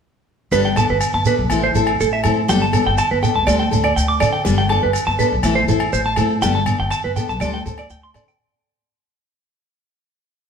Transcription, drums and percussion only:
0.52 shekere medium
0.76 low agogo medium
0.76 shekere loud
1.01 low agogo medium
1.01 shekere medium
1.25 shekere loud
1.50 low agogo medium
1.50 shekere medium
1.75 shekere loud
1.87 low agogo medium
2.00 shekere medium
2.24 low agogo medium
2.24 shekere loud
2.49 shekere medium
2.73 low agogo medium
2.73 shekere loud
2.98 low agogo medium
2.98 shekere medium
3.24 shekere loud
3.47 low agogo medium
3.47 shekere medium
3.73 shekere loud
3.84 low agogo medium
3.98 shekere medium
4.20 low agogo medium
4.20 shekere medium
4.46 shekere medium
4.69 low agogo medium
4.93 low agogo medium
4.93 shekere medium
5.19 shekere medium
5.43 low agogo medium
5.43 shekere medium
5.68 shekere medium
5.80 low agogo medium
5.93 shekere medium
6.16 low agogo medium
6.16 shekere medium
6.42 shekere medium
6.66 low agogo medium
6.66 shekere loud
6.90 low agogo medium
6.90 shekere medium
7.16 shekere loud
7.29 shekere soft
7.40 low agogo medium
7.40 shekere medium
7.67 shekere loud
7.78 low agogo medium
7.78 shekere soft
7.90 shekere medium
8.14 low agogo medium
8.14 shekere loud
8.28 shekere soft

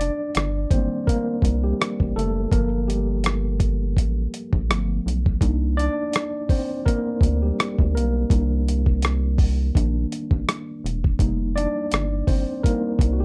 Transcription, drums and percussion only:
0.01 closed hi-hat medium
0.35 cross-stick loud
0.35 closed hi-hat medium
0.71 kick medium
0.71 closed hi-hat medium
1.08 kick medium
1.08 closed hi-hat medium
1.42 kick medium
1.42 closed hi-hat medium
1.82 cross-stick medium
1.82 closed hi-hat medium
2.00 kick medium
2.19 closed hi-hat medium
2.52 kick medium
2.52 closed hi-hat medium
2.90 closed hi-hat medium
3.24 cross-stick loud
3.24 closed hi-hat medium
3.60 kick medium
3.60 closed hi-hat medium
3.97 kick medium
3.97 closed hi-hat medium
4.34 closed hi-hat medium
4.53 kick medium
4.71 cross-stick loud
4.71 closed hi-hat medium
5.08 closed hi-hat medium
5.26 kick medium
5.41 kick medium
5.41 closed hi-hat medium
5.79 closed hi-hat medium
6.13 cross-stick loud
6.13 closed hi-hat medium
6.49 kick medium
6.49 open hi-hat soft
6.86 kick medium
6.86 closed hi-hat medium
7.21 kick medium
7.21 closed hi-hat medium
7.60 cross-stick loud
7.60 closed hi-hat medium
7.79 kick medium
7.97 closed hi-hat medium
8.30 kick medium
8.30 closed hi-hat medium
8.68 closed hi-hat medium
8.86 kick medium
9.02 cross-stick loud
9.02 closed hi-hat medium
9.38 kick medium
9.38 open hi-hat soft
9.75 kick medium
9.75 closed hi-hat medium
10.12 closed hi-hat medium
10.31 kick medium
10.49 cross-stick medium
10.49 closed hi-hat medium
10.86 closed hi-hat medium
11.04 kick medium
11.19 kick medium
11.19 closed hi-hat medium
11.58 closed hi-hat medium
11.92 cross-stick loud
11.92 closed hi-hat medium
12.27 kick medium
12.27 open hi-hat soft
12.64 kick medium
12.64 closed hi-hat medium
12.99 kick medium
12.99 closed hi-hat medium

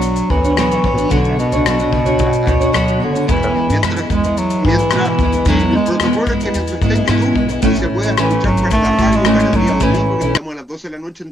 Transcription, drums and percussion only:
0.02 shaker medium
0.16 shaker soft
0.30 kick medium
0.45 shaker soft
0.57 cross-stick medium
0.57 shaker medium
0.71 shaker soft
0.84 kick medium
0.98 shaker soft
1.11 kick medium
1.11 shaker medium
1.25 shaker soft
1.39 shaker soft
1.52 shaker soft
1.66 cross-stick loud
1.66 shaker medium
1.79 shaker soft
1.93 kick medium
2.06 shaker soft
2.19 kick loud
2.19 shaker medium
2.33 shaker soft
2.47 kick medium
2.47 shaker soft
2.61 shaker soft
2.74 cross-stick medium
2.74 shaker medium
2.88 shaker soft
3.16 shaker soft
3.29 kick medium
3.29 shaker medium
3.43 shaker soft
3.70 shaker soft
3.83 cross-stick medium
3.83 shaker medium
3.97 shaker soft
4.10 kick medium
4.10 shaker soft
4.24 shaker soft
4.37 shaker medium
4.50 shaker soft
4.65 kick medium
4.79 shaker soft
4.91 cross-stick medium
4.91 shaker medium
5.05 shaker soft
5.19 kick medium
5.19 shaker soft
5.33 shaker soft
5.45 kick medium
5.45 shaker medium
5.60 shaker soft
5.86 shaker soft
6.00 cross-stick loud
6.00 shaker medium
6.13 shaker soft
6.26 kick medium
6.26 shaker soft
6.40 shaker medium
6.54 shaker medium
6.67 shaker soft
6.82 kick medium
6.82 shaker soft
6.95 shaker soft
7.08 cross-stick medium
7.08 shaker medium
7.22 shaker soft
7.36 kick medium
7.49 shaker soft
7.62 kick medium
7.62 shaker medium
7.75 shaker soft
8.03 shaker soft
8.18 cross-stick loud
8.18 shaker medium
8.31 shaker soft
8.44 kick medium
8.57 shaker soft
8.71 kick medium
8.71 shaker medium
8.84 shaker medium
8.99 kick medium
8.99 shaker soft
9.12 shaker soft
9.25 cross-stick medium
9.25 shaker medium
9.40 shaker soft
9.53 kick medium
9.53 shaker soft
9.67 shaker medium
9.80 kick medium
9.80 shaker medium
9.94 shaker soft
10.21 shaker medium

